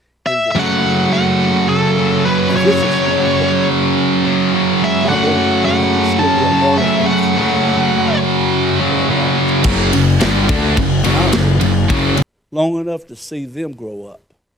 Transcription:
0.26 lead electric guitar E5
0.51 distorted electric guitar F#2, lead electric guitar A3 E5
0.57 distorted electric guitar C#3 F#3, lead electric guitar F#5
1.10 lead electric guitar A3 F#5
1.68 lead electric guitar C#3 A4
1.98 distorted electric guitar F#2 C#3 F#3
2.25 distorted electric guitar F#2 C#3 F#3, lead electric guitar F#3 B4
2.54 lead electric guitar F#3 C#5
2.82 distorted electric guitar F#2 C#3 F#3
4.25 distorted electric guitar F#2 C#3 F#3
4.53 distorted electric guitar F#2 C#3 F#3
4.82 lead electric guitar G#3 E5
5.08 distorted electric guitar F#2 C#3, lead electric guitar A3 F#5
5.12 distorted electric guitar F#3
5.65 lead electric guitar A3 F#5
6.19 lead electric guitar C#4 A5
6.52 distorted electric guitar F#2 C#3 F#3
6.78 distorted electric guitar F#2, lead electric guitar A3 E5
6.82 distorted electric guitar C#3 F#3
7.07 lead electric guitar A3 F#5
7.37 distorted electric guitar F#2 C#3 F#3
8.80 distorted electric guitar F#2 C#3 F#3
9.09 distorted electric guitar F#2 C#3 F#3
9.64 picked electric bass F#1, distorted electric guitar F#2 C#3 F#3, kick, crash
9.92 picked electric bass F#1, distorted electric guitar F#2 C#3, ride
10.20 picked electric bass G1, distorted electric guitar G2 D3 G3, snare, ride
10.48 picked electric bass D2, distorted electric guitar D3 A3 D4, kick, ride
10.76 picked electric bass F#1, distorted electric guitar F#2 C#3, kick, ride
11.04 picked electric bass F#1, distorted electric guitar F#2 C#3 F#3, ride
11.32 picked electric bass F#1, distorted electric guitar F#2 C#3, snare, ride
11.61 picked electric bass F#1, distorted electric guitar F#2 C#3, ride
11.90 picked electric bass F#1, distorted electric guitar F#2 C#3 F#3, kick, ride
12.17 picked electric bass F#1, distorted electric guitar F#2 C#3, ride

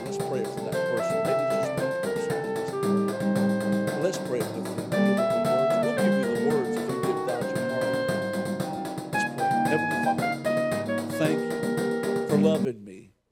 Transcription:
Already playing: nylon-string guitar F3, clarinet C5
0.05 nylon-string guitar A3 E4 G4, pandeiro
0.20 nylon-string guitar C3, pandeiro
0.33 nylon-string guitar A3 E4 G4, pandeiro
0.44 pandeiro
0.57 nylon-string guitar C4 E4 A4, pandeiro
0.72 nylon-string guitar F3, clarinet C5, pandeiro
0.86 pandeiro
0.97 clarinet E5, pandeiro
1.10 nylon-string guitar C4 E4 A4, pandeiro
1.25 nylon-string guitar C3 C4 E4 A4, clarinet E5, pandeiro
1.39 pandeiro
1.50 nylon-string guitar C4 E4 A4, pandeiro
1.63 clarinet D5, pandeiro
1.77 nylon-string guitar F3, clarinet C5, pandeiro
1.91 pandeiro
2.02 nylon-string guitar C4 E4 A4, clarinet A#4, pandeiro
2.14 nylon-string guitar C4 E4 A4, pandeiro
2.29 nylon-string guitar C3, clarinet A4, pandeiro
2.43 nylon-string guitar C4 E4 A4, pandeiro
2.56 pandeiro
2.68 pandeiro
2.72 clarinet G4
2.83 nylon-string guitar A2 G3 C4 D#4, pandeiro
2.97 pandeiro
3.08 clarinet C5, pandeiro
3.20 nylon-string guitar G3 C4 D#4, pandeiro
3.35 nylon-string guitar A2 G3 C4 D#4, pandeiro
3.49 pandeiro
3.60 nylon-string guitar G3 C4 D#4, pandeiro
3.72 pandeiro
3.87 nylon-string guitar D3 F#3 C4 D#4, pandeiro
4.01 pandeiro
4.14 nylon-string guitar F#3 C4 D#4, pandeiro
4.25 pandeiro
4.40 nylon-string guitar A2, pandeiro
4.54 nylon-string guitar F#3 C4 D#4, pandeiro
4.65 pandeiro
4.78 pandeiro
4.92 nylon-string guitar G3 A#3 F4 A4, clarinet D5, pandeiro
5.05 pandeiro
5.17 clarinet E5, pandeiro
5.30 nylon-string guitar A#3 F4 A4, pandeiro
5.45 nylon-string guitar D3, clarinet E5, pandeiro
5.59 pandeiro
5.70 nylon-string guitar A#3 F4 A4, pandeiro
5.83 clarinet D5, pandeiro
5.98 nylon-string guitar G3, clarinet C5, pandeiro
6.12 pandeiro
6.23 nylon-string guitar A#3 F4 A4, clarinet A#4, pandeiro
6.35 nylon-string guitar A#3 F4 A4, pandeiro
6.50 nylon-string guitar D3, clarinet A4, pandeiro
6.63 nylon-string guitar A#3 F4 A4, pandeiro
6.76 pandeiro
6.88 clarinet F#4, pandeiro
7.02 nylon-string guitar D#3 C#4 F#4 A#4, pandeiro
7.17 pandeiro
7.28 clarinet C5, pandeiro
7.35 clarinet A#4
7.40 nylon-string guitar C#4 F#4 A#4, clarinet C5, pandeiro
7.55 nylon-string guitar A#2, pandeiro
7.69 pandeiro
7.81 nylon-string guitar C#4 F#4 A#4, pandeiro
7.93 pandeiro
8.08 nylon-string guitar G#2 F#3 C4 F4, pandeiro
8.22 pandeiro
8.33 nylon-string guitar F#3 C4 F4, pandeiro
8.45 nylon-string guitar F#3 C4 F4, pandeiro
8.60 nylon-string guitar D#3, pandeiro
8.73 nylon-string guitar F#3 C4 F4, pandeiro
8.85 pandeiro
8.98 pandeiro
9.13 nylon-string guitar C#3 A#3 D#4 F4, clarinet G#5, pandeiro
9.26 pandeiro
9.38 clarinet G5, pandeiro
9.51 nylon-string guitar A#3 D#4 F4, pandeiro
9.65 nylon-string guitar G#2, clarinet G#5, pandeiro
9.79 pandeiro
9.91 nylon-string guitar A#3 D#4 F4, pandeiro
10.03 clarinet G5, pandeiro
10.18 nylon-string guitar C#3, clarinet F5, pandeiro
10.32 pandeiro
10.44 nylon-string guitar A#3 D#4 F4, clarinet D#5, pandeiro
10.57 pandeiro
10.72 nylon-string guitar G#2, pandeiro
10.85 nylon-string guitar A#3 D#4 F4, clarinet C#5, pandeiro
10.98 pandeiro
11.10 clarinet C#5, pandeiro
11.24 nylon-string guitar E3 A#3 D4 G4, pandeiro
11.28 clarinet A#4
11.38 pandeiro
11.50 pandeiro
11.62 nylon-string guitar A#3 D4 G4, pandeiro
11.77 nylon-string guitar E3 A#3 D4 G4, pandeiro
11.91 pandeiro
12.03 nylon-string guitar A#3 D4 G4, pandeiro
12.16 pandeiro
12.29 nylon-string guitar A2 G3 A#3 C#4, pandeiro
12.43 pandeiro
12.55 nylon-string guitar G3 A#3 C#4, pandeiro

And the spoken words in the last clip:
Let's pray it for that person. Maybe it's just one person that needs to pray it. But let's pray it with them and give them the words. We'll give you the words if you give God your heart. Let's pray it. Heavenly Father, thank you for loving me